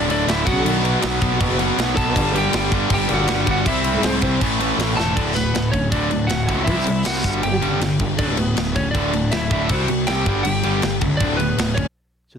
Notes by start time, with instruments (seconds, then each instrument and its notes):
0.08 picked electric bass D1, overdriven electric guitar D2 A2 D3, lead electric guitar D4 D5, crash
0.26 picked electric bass D1, overdriven electric guitar D2 A2 D3, lead electric guitar E4 E5, snare, crash
0.46 picked electric bass B1, overdriven electric guitar B2 F#3 B3, lead electric guitar F#4 F#5, kick, crash
0.64 picked electric bass B1, overdriven electric guitar B2 F#3 B3, crash
0.83 overdriven electric guitar B2 F#3 B3, crash
1.02 picked electric bass B1, overdriven electric guitar B2 F#3 B3, snare, crash
1.20 picked electric bass B1, overdriven electric guitar B2 F#3 B3, kick, crash
1.40 picked electric bass F#1, overdriven electric guitar B2 F#3 B3, kick, crash
1.58 overdriven electric guitar B2 F#3 B3, crash
1.78 picked electric bass B1, overdriven electric guitar B2 F#3 B3, snare, crash
1.96 picked electric bass B1, overdriven electric guitar B2 F#3 B3, lead electric guitar A4 A5, kick, crash
2.15 picked electric bass G1, overdriven electric guitar G2 D3 G3, kick, crash
2.34 overdriven electric guitar G2 D3 G3, lead electric guitar G4 G5, crash
2.53 picked electric bass G1, overdriven electric guitar G2 D3 G3, snare, crash
2.72 overdriven electric guitar G2 D3 G3, kick, crash
2.90 picked electric bass G1, overdriven electric guitar G2 D3 G3, lead electric guitar G5, kick, crash
2.94 lead electric guitar G4
3.09 picked electric bass G1, overdriven electric guitar G2 D3 G3, crash
3.13 lead electric guitar F#4 F#5
3.28 picked electric bass G1, overdriven electric guitar G2 D3 G3, snare, crash
3.47 picked electric bass G1, overdriven electric guitar G2 D3 G3, lead electric guitar F#4 F#5, kick, crash
3.66 picked electric bass C2, overdriven electric guitar C3 G3 C4, lead electric guitar E4 E5, kick, crash
3.84 overdriven electric guitar C3 G3 C4, crash
4.03 picked electric bass C2, overdriven electric guitar C3 G3 C4, lead electric guitar C4 C5, snare, crash
4.21 picked electric bass C2, overdriven electric guitar C3 G3 C4, kick, crash
4.41 picked electric bass A1, overdriven electric guitar A2 E3 A3, kick, crash
4.60 overdriven electric guitar A2 E3 A3, crash
4.76 picked electric bass A1, distorted electric guitar A2, crash
4.81 overdriven electric guitar A2 E3 A3, snare
4.97 picked electric bass E1, overdriven electric guitar A2 E3 A3, lead electric guitar A4 A5, snare
5.16 picked electric bass D1, overdriven electric guitar D2 A2 D3, lead electric guitar D4 D5, kick, crash
5.35 overdriven electric guitar D2 A2, lead electric guitar B3 B4, crash
5.54 picked electric bass D1, overdriven electric guitar D2 A2, snare, crash
5.72 overdriven electric guitar D2 A2, lead electric guitar C#4 C#5, kick, crash
5.92 picked electric bass D1, overdriven electric guitar D2 A2 D3, lead electric guitar D4 D5, kick, crash
6.11 picked electric bass D1, overdriven electric guitar D2 A2, crash
6.27 picked electric bass D1, overdriven electric guitar D2, lead electric guitar F#4 F#5, snare, crash
6.31 overdriven electric guitar A2
6.49 picked electric bass C#2, overdriven electric guitar D2 A2 D3, kick, crash
6.64 picked electric bass C2, overdriven electric guitar C3, lead electric guitar E4 E5, kick, crash
6.70 overdriven electric guitar G3 C4
6.86 picked electric bass C2, overdriven electric guitar C3 G3, crash
7.05 picked electric bass C2, overdriven electric guitar C3 G3 C4, lead electric guitar F#5, snare, crash
7.09 lead electric guitar F#4
7.24 picked electric bass G1, overdriven electric guitar G2 D3 G3, kick, crash
7.42 picked electric bass G1, overdriven electric guitar G2 D3, lead electric guitar G4 G5, crash
7.61 picked electric bass G1, overdriven electric guitar G2 D3 G3, crash
7.80 picked electric bass G1, overdriven electric guitar G2 D3, snare, crash
7.99 picked electric bass G1, overdriven electric guitar G2 D3, kick, crash
8.18 picked electric bass D1, overdriven electric guitar D2 A2 D3, lead electric guitar D5, kick, crash
8.22 lead electric guitar D4
8.37 overdriven electric guitar D2 A2, lead electric guitar B3 B4, crash
8.56 picked electric bass D1, overdriven electric guitar D2 A2, snare, crash
8.76 overdriven electric guitar D2 A2, lead electric guitar C#4 C#5, kick, crash
8.91 picked electric bass D1, overdriven electric guitar D2, lead electric guitar D4 D5, kick, crash
8.95 overdriven electric guitar A2 D3
9.13 picked electric bass D1, overdriven electric guitar D2 A2, crash
9.31 picked electric bass D1, overdriven electric guitar D2 A2, lead electric guitar E4 E5, snare, crash
9.51 picked electric bass D1, overdriven electric guitar D2 A2 D3, lead electric guitar E4 E5, kick, crash
9.69 picked electric bass C2, overdriven electric guitar C3 G3 C4, lead electric guitar F#5, kick, crash
9.73 lead electric guitar F#4
9.88 picked electric bass C2, overdriven electric guitar C3 G3, crash
10.07 picked electric bass C2, overdriven electric guitar C3 G3 C4, lead electric guitar G4 G5, snare, crash
10.26 picked electric bass G1, overdriven electric guitar G2 D3 G3, kick, crash
10.43 picked electric bass G1, overdriven electric guitar G2 D3, lead electric guitar G4 G5, crash
10.63 picked electric bass G1, overdriven electric guitar G2 D3 G3, crash
10.82 picked electric bass G1, overdriven electric guitar G2 D3, snare, crash
11.01 picked electric bass C#2, overdriven electric guitar G2 D3, kick, crash
11.17 picked electric bass D1, distorted electric guitar D3, lead electric guitar D5, kick, crash
11.22 overdriven electric guitar D2 A2 D3, lead electric guitar D4
11.37 overdriven electric guitar D2 A2, lead electric guitar B3 B4, crash
11.58 picked electric bass D1, overdriven electric guitar D2 A2, snare, crash
11.75 overdriven electric guitar D2 A2, lead electric guitar C#4 C#5, kick, crash